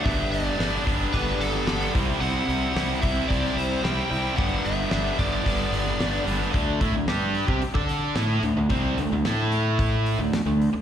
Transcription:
<<
  \new Staff \with { instrumentName = "Lead electric guitar" } { \time 4/4 \key d \mixolydian \tempo 4 = 111 e''8 d''4 r8 b'8 a'4 r8 | fis''4. e''8 d''8 c''8 g''4 | fis''8 e''4 d''2 r8 | r1 |
r1 | }
  \new Staff \with { instrumentName = "Overdriven electric guitar" } { \time 4/4 \key d \mixolydian <g, d g b d'>4 <g, d g b d'>8 <g, d g b d'>8 <g, d g b d'>4 <g, d g b d'>8 <c g c' e'>8 | <c g c' e'>4 <c g c' e'>8 <c g c' e'>8 <c g c' e'>4 <c g c' e'>8 <c g c' e'>8 | <g, d g b d'>4 <g, d g b d'>8 <g, d g b d'>8 <g, d g b d'>4 <g, d g b d'>8 <g, d g b d'>8 | <d a d'>8 <a e'>16 <d a>16 <g d' g'>8. <c' g'>16 r16 <d' a' d''>8. <a e' a'>8 <d a>16 <d a>16 |
<c g c'>8 <d a>16 <d a>16 <a e' a'>4.~ <a e' a'>16 <d a>8 <d a>8 r16 | }
  \new Staff \with { instrumentName = "Fingered electric bass" } { \clef bass \time 4/4 \key d \mixolydian g,,8 g,,8 g,,8 g,,8 g,,8 g,,8 g,,8 c,8 | c,8 c,8 c,8 c,8 c,8 c,8 c,8 c,8 | g,,8 g,,8 g,,8 g,,8 g,,8 g,,8 g,,8 g,,8 | d,8 a,16 d,16 g,8. c16 r16 d8. a,8 d,16 d,16 |
c,8 d,16 d,16 a,4.~ a,16 d,8 d,8 r16 | }
  \new DrumStaff \with { instrumentName = "Drums" } \drummode { \time 4/4 <hho bd>8 hho8 <hho sn>8 <hho bd>8 <hho bd>8 hho16 sn16 <hho sn>8 <hho bd>8 | hho8 hho8 <hho sn>8 <hho bd>8 <hho bd>8 hho8 <hho sn>8 hho8 | <hho bd>8 hho8 <hho sn>8 <hho bd>8 <hho bd>8 hho16 sn16 <hho sn>8 hho16 sn16 | <hho bd>8 <hho bd>8 <hho sn>8 hho16 bd16 hho16 bd16 hho8 <hho sn>8 hho8 |
<hho bd>8 hho8 <hho sn>8 hho8 <hho bd>8 hho8 <hho sn>8 hho8 | }
>>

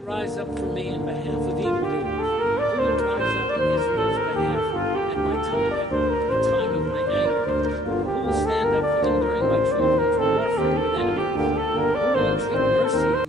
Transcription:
<<
  \new Staff \with { instrumentName = "Alto saxophone" } { \time 2/4 \key g \minor \tempo 4 = 154 r2 | r2 | f'8 g'8 g'8 a'8 | bes'8 d''8 c''8 bes'8 |
c''8. d''16 c''8 bes'8 | a'8 bes'8 g'8 a'8 | f'8 g'8 g'8 a'8 | bes'8 d''8 c''8 bes'8 |
c''8. a'16 bes'8 c''8 | d''8 bes'8 c''8 bes'8 | r2 | r2 |
r2 | a'8 bes'8 g'8 a'8 | f'8 g'8 g'8 a'8 | bes'8 d''8 c''8 bes'8 |
c''8. a'16 bes'8 c''8 | }
  \new Staff \with { instrumentName = "Flugelhorn" } { \time 2/4 \key g \minor r2 | r2 | f'8 g'8 g'8 a'8 | bes'8 d''8 c''8 bes'8 |
c''8. d''16 c''8 bes'8 | a'8 bes'8 g'8 a'8 | f'8 g'8 g'8 a'8 | bes'8 d''8 c''8 bes'8 |
c''8. a'16 bes'8 c''8 | d''8 bes'8 c''8 bes'8 | f'8 g'8 g'8 a'8 | bes'8 d''8 c''8 bes'8 |
c''8. d''16 c''8 bes'8 | a'8 bes'8 g'8 a'8 | f'8 g'8 g'8 a'8 | bes'8 d''8 c''8 bes'8 |
c''8. a'16 bes'8 c''8 | }
  \new Staff \with { instrumentName = "Trombone" } { \time 2/4 \key g \minor bes4 bes4 | bes4 bes4 | r2 | r2 |
r2 | r2 | r2 | r2 |
r2 | r2 | bes4 bes4 | bes4 bes4 |
c'4 c'4 | c'4 c'4 | bes4 bes4 | bes4 bes4 |
c'4 c'4 | }
  \new Staff \with { instrumentName = "Euphonium" } { \clef bass \time 2/4 \key g \minor d4 d4 | d4 d4 | r2 | r2 |
r2 | r2 | r2 | r2 |
r2 | r2 | d4 d4 | d4 d4 |
ees4 ees4 | ees4 ees4 | d4 d4 | d4 d4 |
ees4 ees4 | }
  \new Staff \with { instrumentName = "Tuba" } { \clef bass \time 2/4 \key g \minor g,,4 d,4 | g,,4 d,4 | g,,4 d,4 | g,,4 d,4 |
a,,4 ees,4 | a,,4 ees,4 | g,,4 d,4 | g,,4 d,4 |
a,,4 ees,4 | g,,4 d,4 | g,,4 d,4 | g,,4 d,4 |
a,,4 ees,4 | a,,4 ees,4 | g,,4 d,4 | g,,4 aes,,4 |
a,,4 ees,4 | }
>>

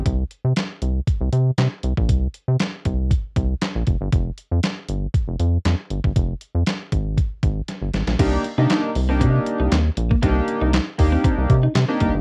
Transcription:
<<
  \new Staff \with { instrumentName = "Analog polysynth" } { \time 4/4 \key c \minor \tempo 4 = 118 r1 | r1 | r1 | r1 |
<bes d' ees' g'>8 r16 <bes d' ees' g'>8. r16 <bes d' ees' g'>4~ <bes d' ees' g'>16 r4 | <bes d' ees' g'>4 r8 <bes d' ees' g'>4 r8. <bes d' ees' g'>8 r16 | }
  \new Staff \with { instrumentName = "Clean electric guitar" } { \time 4/4 \key c \minor r1 | r1 | r1 | r1 |
c'16 r8 ees'16 ees'16 r8 c'16 c'16 r8 ees'16 c'16 r8 bes16 | c'16 r8 ees'16 ees'16 r8 c'16 c'16 r8 ees'16 r16 c'16 bes16 r16 | }
  \new Staff \with { instrumentName = "Analog synth bass" } { \clef bass \time 4/4 \key c \minor c,8 r16 c16 r8 c,8 r16 c,16 c8 c16 r16 c,16 bes,,16 | c,8 r16 c16 r8 c,8. r16 c,8 r16 bes,,16 f,,16 g,,16 | f,,8 r16 f,16 r8 g,,8 r16 f,,16 f,8 f,16 r16 g,,16 g,,16 | f,,8 r16 f,16 r8 aes,,8. r16 aes,,8 r16 g,,16 aes,,16 bes,,16 |
c,8 r16 c16 r8 c,8 c8 r16 c,16 ees,8 bes,,8 | c,8 r16 c,8 r16 ees,8 r16 c,16 c8 c16 r16 c,16 g,,16 | }
  \new DrumStaff \with { instrumentName = "Drums" } \drummode { \time 4/4 <hh bd>8 hh8 <hc hh sn>8 hh8 <hh bd>8 hh8 <hc hh sn>8 hh16 bd16 | <hh bd>8 hh8 <hc hh sn>8 <hh bd>8 <hh bd>8 <hh bd>8 <hc hh sn>8 <hh bd>8 | <hh bd>8 hh8 <hc hh sn>8 hh8 <hh bd>8 hh8 <hc hh sn>8 hh16 bd16 | <hh bd>8 hh8 <hc hh sn>8 <hh bd>8 <hh bd>8 <hh bd>8 <hh sn>8 <hh sn>16 <hh sn>16 |
<cymc hh bd>8 hh8 <hc hh sn>8 hho8 <hh bd>8 hh8 <hc hh sn>8 hh16 bd16 | <hh bd>8 hh8 <hc hh sn>8 <hho bd>8 <hh bd>8 <hh bd>8 <hc hh sn>8 <hh bd>8 | }
>>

